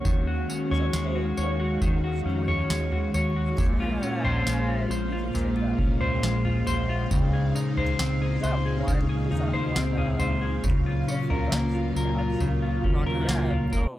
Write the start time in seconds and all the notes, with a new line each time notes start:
Already playing: A#3 F#4 C#5
0.05 D#2 D#3 G#3 C#4 F#4 F5, kick, floor tom, tambourine
0.27 F#4
0.49 C#4, tambourine
0.71 D#2 C#5, floor tom
0.93 D#2 G#3, snare, tambourine
1.15 F#4
1.37 D#2 C#5, tambourine
1.60 F#4
1.82 D#2 D#3, kick, floor tom, tambourine
2.04 F#4
2.25 F2 C#4
2.48 C#5, floor tom
2.70 D#2 G#3, snare, tambourine
2.92 F#4, floor tom
3.14 D#2 C#5, floor tom, tambourine
3.36 F#4
3.58 A#1 A#2 A#3, kick, floor tom, tambourine
3.80 F4
4.02 C#4, tambourine
4.24 A#1 C5, floor tom
4.46 A#1 G#3, snare, tambourine
4.68 F4
4.90 A#1 C5, tambourine
5.12 F4
5.34 A#1 A#2, floor tom, tambourine
5.56 F4
5.79 C2 C#4, kick
6.01 C5, floor tom
6.22 A#1 G#3, snare, tambourine
6.45 F4, floor tom
6.67 A#1 C5, floor tom, tambourine
6.89 F4
7.11 C#2 C#3 D#4, kick, floor tom, tambourine
7.33 G#4
7.55 D#4, tambourine
7.77 C#2 C5, floor tom
7.99 C#2 C4, snare, tambourine
8.22 G#4
8.43 C#2 C5, tambourine
8.65 G#4
8.87 C#2 C#3, kick, floor tom, tambourine
9.09 G#4
9.31 D#2 D#4
9.53 C5, floor tom
9.75 C#2 C4, snare, tambourine
9.98 G#4, floor tom
10.19 C#2 C5, floor tom, tambourine
10.42 G#4
10.64 C#2 C#3 F#3 A#3 F4, kick, floor tom, tambourine
10.86 F4
11.08 C#4, tambourine
11.30 C#2 A#4, floor tom
11.52 C#2 A#3, snare, tambourine
11.74 F4
11.96 C#2 A#4, tambourine
12.19 F4
12.40 C#2 C#3, floor tom, tambourine
12.62 F4
12.84 D#2 C#4, kick
13.06 A#4, floor tom
13.28 C#2 A#3, snare, tambourine
13.50 F4, floor tom
13.72 C#2 A#4, kick, floor tom, tambourine